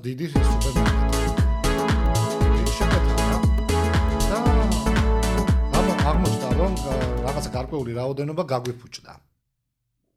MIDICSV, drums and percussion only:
0, 0, Header, 1, 2, 480
1, 0, Start_track
1, 0, Key_signature, 3, "major"
1, 0, Tempo, 512821
1, 334, Time_signature, 4, 2, 24, 8
1, 8812, End_track
2, 0, Start_track
2, 0, Title_t, "Drums"
2, 334, Note_on_c, 9, 36, 127
2, 335, Note_on_c, 9, 82, 36
2, 337, Note_on_c, 9, 42, 91
2, 428, Note_off_c, 9, 36, 0
2, 429, Note_off_c, 9, 82, 0
2, 430, Note_off_c, 9, 42, 0
2, 467, Note_on_c, 9, 38, 50
2, 469, Note_on_c, 9, 60, 50
2, 470, Note_on_c, 9, 63, 95
2, 561, Note_off_c, 9, 38, 0
2, 562, Note_off_c, 9, 60, 0
2, 564, Note_off_c, 9, 63, 0
2, 574, Note_on_c, 9, 42, 66
2, 574, Note_on_c, 9, 46, 107
2, 575, Note_on_c, 9, 82, 83
2, 667, Note_off_c, 9, 46, 0
2, 668, Note_off_c, 9, 42, 0
2, 669, Note_off_c, 9, 82, 0
2, 705, Note_on_c, 9, 64, 88
2, 712, Note_on_c, 9, 82, 48
2, 799, Note_off_c, 9, 64, 0
2, 806, Note_off_c, 9, 82, 0
2, 814, Note_on_c, 9, 36, 123
2, 814, Note_on_c, 9, 39, 127
2, 815, Note_on_c, 9, 38, 113
2, 815, Note_on_c, 9, 82, 36
2, 816, Note_on_c, 9, 60, 75
2, 819, Note_on_c, 9, 42, 95
2, 908, Note_off_c, 9, 36, 0
2, 908, Note_off_c, 9, 38, 0
2, 908, Note_off_c, 9, 39, 0
2, 909, Note_off_c, 9, 60, 0
2, 909, Note_off_c, 9, 82, 0
2, 913, Note_off_c, 9, 42, 0
2, 1053, Note_on_c, 9, 42, 74
2, 1053, Note_on_c, 9, 63, 62
2, 1055, Note_on_c, 9, 46, 104
2, 1056, Note_on_c, 9, 82, 81
2, 1146, Note_off_c, 9, 63, 0
2, 1147, Note_off_c, 9, 42, 0
2, 1148, Note_off_c, 9, 46, 0
2, 1149, Note_off_c, 9, 82, 0
2, 1189, Note_on_c, 9, 64, 84
2, 1192, Note_on_c, 9, 82, 52
2, 1282, Note_off_c, 9, 64, 0
2, 1286, Note_off_c, 9, 82, 0
2, 1292, Note_on_c, 9, 60, 55
2, 1294, Note_on_c, 9, 36, 117
2, 1294, Note_on_c, 9, 39, 38
2, 1295, Note_on_c, 9, 82, 33
2, 1299, Note_on_c, 9, 42, 92
2, 1385, Note_off_c, 9, 60, 0
2, 1388, Note_off_c, 9, 36, 0
2, 1388, Note_off_c, 9, 39, 0
2, 1389, Note_off_c, 9, 82, 0
2, 1393, Note_off_c, 9, 42, 0
2, 1534, Note_on_c, 9, 46, 106
2, 1536, Note_on_c, 9, 82, 84
2, 1537, Note_on_c, 9, 42, 73
2, 1628, Note_off_c, 9, 46, 0
2, 1629, Note_off_c, 9, 82, 0
2, 1630, Note_off_c, 9, 42, 0
2, 1670, Note_on_c, 9, 63, 94
2, 1671, Note_on_c, 9, 60, 76
2, 1672, Note_on_c, 9, 82, 45
2, 1764, Note_off_c, 9, 60, 0
2, 1764, Note_off_c, 9, 63, 0
2, 1766, Note_off_c, 9, 82, 0
2, 1772, Note_on_c, 9, 38, 109
2, 1774, Note_on_c, 9, 36, 127
2, 1775, Note_on_c, 9, 39, 123
2, 1776, Note_on_c, 9, 82, 35
2, 1779, Note_on_c, 9, 42, 86
2, 1865, Note_off_c, 9, 38, 0
2, 1868, Note_off_c, 9, 36, 0
2, 1868, Note_off_c, 9, 39, 0
2, 1869, Note_off_c, 9, 82, 0
2, 1873, Note_off_c, 9, 42, 0
2, 1926, Note_on_c, 9, 64, 103
2, 2010, Note_on_c, 9, 42, 73
2, 2015, Note_on_c, 9, 46, 114
2, 2016, Note_on_c, 9, 82, 86
2, 2020, Note_off_c, 9, 64, 0
2, 2104, Note_off_c, 9, 42, 0
2, 2108, Note_off_c, 9, 46, 0
2, 2109, Note_off_c, 9, 82, 0
2, 2151, Note_on_c, 9, 38, 58
2, 2152, Note_on_c, 9, 82, 48
2, 2153, Note_on_c, 9, 60, 51
2, 2245, Note_off_c, 9, 38, 0
2, 2246, Note_off_c, 9, 82, 0
2, 2247, Note_off_c, 9, 60, 0
2, 2254, Note_on_c, 9, 36, 127
2, 2255, Note_on_c, 9, 82, 35
2, 2257, Note_on_c, 9, 42, 95
2, 2348, Note_off_c, 9, 36, 0
2, 2349, Note_off_c, 9, 82, 0
2, 2351, Note_off_c, 9, 42, 0
2, 2384, Note_on_c, 9, 63, 94
2, 2388, Note_on_c, 9, 38, 58
2, 2478, Note_off_c, 9, 63, 0
2, 2482, Note_off_c, 9, 38, 0
2, 2493, Note_on_c, 9, 60, 84
2, 2494, Note_on_c, 9, 46, 115
2, 2495, Note_on_c, 9, 82, 81
2, 2498, Note_on_c, 9, 42, 73
2, 2587, Note_off_c, 9, 46, 0
2, 2587, Note_off_c, 9, 60, 0
2, 2589, Note_off_c, 9, 82, 0
2, 2592, Note_off_c, 9, 42, 0
2, 2628, Note_on_c, 9, 64, 86
2, 2632, Note_on_c, 9, 82, 47
2, 2722, Note_off_c, 9, 64, 0
2, 2725, Note_off_c, 9, 82, 0
2, 2734, Note_on_c, 9, 36, 123
2, 2734, Note_on_c, 9, 39, 127
2, 2735, Note_on_c, 9, 42, 89
2, 2735, Note_on_c, 9, 82, 36
2, 2738, Note_on_c, 9, 38, 108
2, 2828, Note_off_c, 9, 36, 0
2, 2828, Note_off_c, 9, 39, 0
2, 2829, Note_off_c, 9, 42, 0
2, 2829, Note_off_c, 9, 82, 0
2, 2832, Note_off_c, 9, 38, 0
2, 2879, Note_on_c, 9, 38, 48
2, 2971, Note_on_c, 9, 63, 65
2, 2973, Note_off_c, 9, 38, 0
2, 2974, Note_on_c, 9, 46, 110
2, 2975, Note_on_c, 9, 60, 58
2, 2975, Note_on_c, 9, 82, 80
2, 2976, Note_on_c, 9, 42, 71
2, 3065, Note_off_c, 9, 63, 0
2, 3068, Note_off_c, 9, 46, 0
2, 3069, Note_off_c, 9, 60, 0
2, 3069, Note_off_c, 9, 82, 0
2, 3070, Note_off_c, 9, 42, 0
2, 3107, Note_on_c, 9, 64, 91
2, 3112, Note_on_c, 9, 82, 50
2, 3201, Note_off_c, 9, 64, 0
2, 3205, Note_off_c, 9, 82, 0
2, 3212, Note_on_c, 9, 42, 98
2, 3214, Note_on_c, 9, 36, 127
2, 3215, Note_on_c, 9, 82, 34
2, 3305, Note_off_c, 9, 42, 0
2, 3308, Note_off_c, 9, 36, 0
2, 3309, Note_off_c, 9, 82, 0
2, 3351, Note_on_c, 9, 60, 80
2, 3444, Note_off_c, 9, 60, 0
2, 3450, Note_on_c, 9, 42, 70
2, 3453, Note_on_c, 9, 46, 116
2, 3455, Note_on_c, 9, 82, 78
2, 3460, Note_on_c, 9, 64, 86
2, 3544, Note_off_c, 9, 42, 0
2, 3547, Note_off_c, 9, 46, 0
2, 3548, Note_off_c, 9, 82, 0
2, 3554, Note_off_c, 9, 64, 0
2, 3592, Note_on_c, 9, 82, 45
2, 3593, Note_on_c, 9, 63, 102
2, 3686, Note_off_c, 9, 82, 0
2, 3687, Note_off_c, 9, 63, 0
2, 3694, Note_on_c, 9, 36, 127
2, 3695, Note_on_c, 9, 39, 120
2, 3696, Note_on_c, 9, 42, 90
2, 3696, Note_on_c, 9, 82, 32
2, 3699, Note_on_c, 9, 38, 119
2, 3788, Note_off_c, 9, 36, 0
2, 3788, Note_off_c, 9, 39, 0
2, 3789, Note_off_c, 9, 82, 0
2, 3790, Note_off_c, 9, 42, 0
2, 3793, Note_off_c, 9, 38, 0
2, 3823, Note_on_c, 9, 60, 60
2, 3831, Note_on_c, 9, 38, 60
2, 3917, Note_off_c, 9, 60, 0
2, 3925, Note_off_c, 9, 38, 0
2, 3934, Note_on_c, 9, 46, 120
2, 3935, Note_on_c, 9, 82, 87
2, 3936, Note_on_c, 9, 38, 57
2, 3941, Note_on_c, 9, 42, 65
2, 4028, Note_off_c, 9, 46, 0
2, 4029, Note_off_c, 9, 38, 0
2, 4029, Note_off_c, 9, 82, 0
2, 4034, Note_off_c, 9, 42, 0
2, 4070, Note_on_c, 9, 38, 46
2, 4072, Note_on_c, 9, 82, 46
2, 4164, Note_off_c, 9, 38, 0
2, 4166, Note_off_c, 9, 82, 0
2, 4174, Note_on_c, 9, 36, 125
2, 4174, Note_on_c, 9, 60, 84
2, 4175, Note_on_c, 9, 42, 95
2, 4175, Note_on_c, 9, 82, 31
2, 4267, Note_off_c, 9, 60, 0
2, 4268, Note_off_c, 9, 36, 0
2, 4268, Note_off_c, 9, 42, 0
2, 4269, Note_off_c, 9, 82, 0
2, 4308, Note_on_c, 9, 63, 102
2, 4315, Note_on_c, 9, 38, 52
2, 4401, Note_off_c, 9, 63, 0
2, 4408, Note_off_c, 9, 38, 0
2, 4414, Note_on_c, 9, 46, 114
2, 4415, Note_on_c, 9, 82, 80
2, 4418, Note_on_c, 9, 42, 74
2, 4508, Note_off_c, 9, 46, 0
2, 4509, Note_off_c, 9, 82, 0
2, 4512, Note_off_c, 9, 42, 0
2, 4549, Note_on_c, 9, 64, 86
2, 4552, Note_on_c, 9, 82, 45
2, 4642, Note_off_c, 9, 64, 0
2, 4646, Note_off_c, 9, 82, 0
2, 4649, Note_on_c, 9, 60, 51
2, 4652, Note_on_c, 9, 42, 94
2, 4654, Note_on_c, 9, 36, 127
2, 4654, Note_on_c, 9, 39, 127
2, 4655, Note_on_c, 9, 82, 32
2, 4656, Note_on_c, 9, 38, 122
2, 4743, Note_off_c, 9, 60, 0
2, 4746, Note_off_c, 9, 42, 0
2, 4748, Note_off_c, 9, 36, 0
2, 4748, Note_off_c, 9, 39, 0
2, 4749, Note_off_c, 9, 82, 0
2, 4750, Note_off_c, 9, 38, 0
2, 4894, Note_on_c, 9, 42, 63
2, 4894, Note_on_c, 9, 46, 110
2, 4895, Note_on_c, 9, 82, 77
2, 4897, Note_on_c, 9, 63, 67
2, 4987, Note_off_c, 9, 42, 0
2, 4987, Note_off_c, 9, 46, 0
2, 4989, Note_off_c, 9, 82, 0
2, 4991, Note_off_c, 9, 63, 0
2, 5031, Note_on_c, 9, 82, 48
2, 5034, Note_on_c, 9, 60, 67
2, 5034, Note_on_c, 9, 64, 84
2, 5125, Note_off_c, 9, 82, 0
2, 5127, Note_off_c, 9, 64, 0
2, 5128, Note_off_c, 9, 60, 0
2, 5131, Note_on_c, 9, 42, 95
2, 5134, Note_on_c, 9, 36, 127
2, 5134, Note_on_c, 9, 39, 39
2, 5135, Note_on_c, 9, 82, 33
2, 5224, Note_off_c, 9, 42, 0
2, 5227, Note_off_c, 9, 36, 0
2, 5228, Note_off_c, 9, 39, 0
2, 5229, Note_off_c, 9, 82, 0
2, 5367, Note_on_c, 9, 42, 66
2, 5373, Note_on_c, 9, 46, 113
2, 5375, Note_on_c, 9, 82, 79
2, 5461, Note_off_c, 9, 42, 0
2, 5467, Note_off_c, 9, 46, 0
2, 5468, Note_off_c, 9, 82, 0
2, 5503, Note_on_c, 9, 63, 96
2, 5510, Note_on_c, 9, 60, 51
2, 5512, Note_on_c, 9, 82, 44
2, 5597, Note_off_c, 9, 63, 0
2, 5603, Note_off_c, 9, 60, 0
2, 5606, Note_off_c, 9, 82, 0
2, 5611, Note_on_c, 9, 38, 97
2, 5614, Note_on_c, 9, 36, 127
2, 5614, Note_on_c, 9, 39, 122
2, 5614, Note_on_c, 9, 82, 33
2, 5615, Note_on_c, 9, 42, 83
2, 5705, Note_off_c, 9, 38, 0
2, 5707, Note_off_c, 9, 36, 0
2, 5707, Note_off_c, 9, 39, 0
2, 5708, Note_off_c, 9, 42, 0
2, 5708, Note_off_c, 9, 82, 0
2, 5746, Note_on_c, 9, 64, 106
2, 5839, Note_off_c, 9, 64, 0
2, 5853, Note_on_c, 9, 46, 125
2, 5854, Note_on_c, 9, 60, 78
2, 5855, Note_on_c, 9, 82, 84
2, 5856, Note_on_c, 9, 42, 70
2, 5947, Note_off_c, 9, 46, 0
2, 5948, Note_off_c, 9, 60, 0
2, 5948, Note_off_c, 9, 82, 0
2, 5950, Note_off_c, 9, 42, 0
2, 5990, Note_on_c, 9, 38, 55
2, 5992, Note_on_c, 9, 82, 43
2, 6084, Note_off_c, 9, 38, 0
2, 6085, Note_off_c, 9, 82, 0
2, 6091, Note_on_c, 9, 42, 90
2, 6093, Note_on_c, 9, 36, 127
2, 6094, Note_on_c, 9, 82, 33
2, 6184, Note_off_c, 9, 42, 0
2, 6187, Note_off_c, 9, 36, 0
2, 6188, Note_off_c, 9, 82, 0
2, 6231, Note_on_c, 9, 38, 54
2, 6235, Note_on_c, 9, 63, 96
2, 6325, Note_off_c, 9, 38, 0
2, 6329, Note_off_c, 9, 63, 0
2, 6332, Note_on_c, 9, 60, 47
2, 6333, Note_on_c, 9, 42, 67
2, 6333, Note_on_c, 9, 46, 112
2, 6334, Note_on_c, 9, 82, 77
2, 6426, Note_off_c, 9, 46, 0
2, 6426, Note_off_c, 9, 60, 0
2, 6427, Note_off_c, 9, 42, 0
2, 6428, Note_off_c, 9, 82, 0
2, 6464, Note_on_c, 9, 64, 78
2, 6471, Note_on_c, 9, 82, 44
2, 6557, Note_off_c, 9, 64, 0
2, 6564, Note_off_c, 9, 82, 0
2, 6572, Note_on_c, 9, 38, 127
2, 6574, Note_on_c, 9, 36, 127
2, 6574, Note_on_c, 9, 39, 125
2, 6575, Note_on_c, 9, 42, 82
2, 6575, Note_on_c, 9, 82, 34
2, 6666, Note_off_c, 9, 38, 0
2, 6667, Note_off_c, 9, 36, 0
2, 6667, Note_off_c, 9, 39, 0
2, 6668, Note_off_c, 9, 82, 0
2, 6669, Note_off_c, 9, 42, 0
2, 6706, Note_on_c, 9, 38, 45
2, 6715, Note_on_c, 9, 60, 81
2, 6799, Note_off_c, 9, 38, 0
2, 6808, Note_off_c, 9, 60, 0
2, 6813, Note_on_c, 9, 46, 106
2, 6813, Note_on_c, 9, 63, 70
2, 6815, Note_on_c, 9, 82, 74
2, 6816, Note_on_c, 9, 42, 67
2, 6906, Note_off_c, 9, 63, 0
2, 6907, Note_off_c, 9, 46, 0
2, 6908, Note_off_c, 9, 82, 0
2, 6909, Note_off_c, 9, 42, 0
2, 6951, Note_on_c, 9, 82, 45
2, 6957, Note_on_c, 9, 64, 83
2, 7045, Note_off_c, 9, 82, 0
2, 7050, Note_off_c, 9, 64, 0
2, 7052, Note_on_c, 9, 42, 98
2, 7054, Note_on_c, 9, 36, 127
2, 7055, Note_on_c, 9, 82, 30
2, 7146, Note_off_c, 9, 42, 0
2, 7147, Note_off_c, 9, 36, 0
2, 7149, Note_off_c, 9, 82, 0
2, 7186, Note_on_c, 9, 60, 57
2, 7280, Note_off_c, 9, 60, 0
2, 7285, Note_on_c, 9, 64, 88
2, 7294, Note_on_c, 9, 46, 116
2, 7295, Note_on_c, 9, 42, 69
2, 7295, Note_on_c, 9, 82, 77
2, 7378, Note_off_c, 9, 64, 0
2, 7388, Note_off_c, 9, 42, 0
2, 7388, Note_off_c, 9, 46, 0
2, 7389, Note_off_c, 9, 82, 0
2, 7431, Note_on_c, 9, 63, 96
2, 7432, Note_on_c, 9, 82, 42
2, 7525, Note_off_c, 9, 63, 0
2, 7526, Note_off_c, 9, 82, 0
2, 7533, Note_on_c, 9, 60, 81
2, 7534, Note_on_c, 9, 36, 127
2, 7534, Note_on_c, 9, 39, 115
2, 7535, Note_on_c, 9, 42, 94
2, 7535, Note_on_c, 9, 82, 31
2, 7537, Note_on_c, 9, 38, 127
2, 7627, Note_off_c, 9, 36, 0
2, 7627, Note_off_c, 9, 60, 0
2, 7628, Note_off_c, 9, 39, 0
2, 7629, Note_off_c, 9, 42, 0
2, 7629, Note_off_c, 9, 82, 0
2, 7630, Note_off_c, 9, 38, 0
2, 7670, Note_on_c, 9, 38, 60
2, 7763, Note_off_c, 9, 38, 0
2, 7774, Note_on_c, 9, 46, 119
2, 7775, Note_on_c, 9, 82, 82
2, 7776, Note_on_c, 9, 38, 51
2, 7776, Note_on_c, 9, 42, 63
2, 7868, Note_off_c, 9, 46, 0
2, 7869, Note_off_c, 9, 38, 0
2, 7869, Note_off_c, 9, 82, 0
2, 7870, Note_off_c, 9, 42, 0
2, 7912, Note_on_c, 9, 82, 44
2, 7917, Note_on_c, 9, 38, 53
2, 8006, Note_off_c, 9, 82, 0
2, 8010, Note_off_c, 9, 38, 0
2, 8812, End_track
0, 0, End_of_file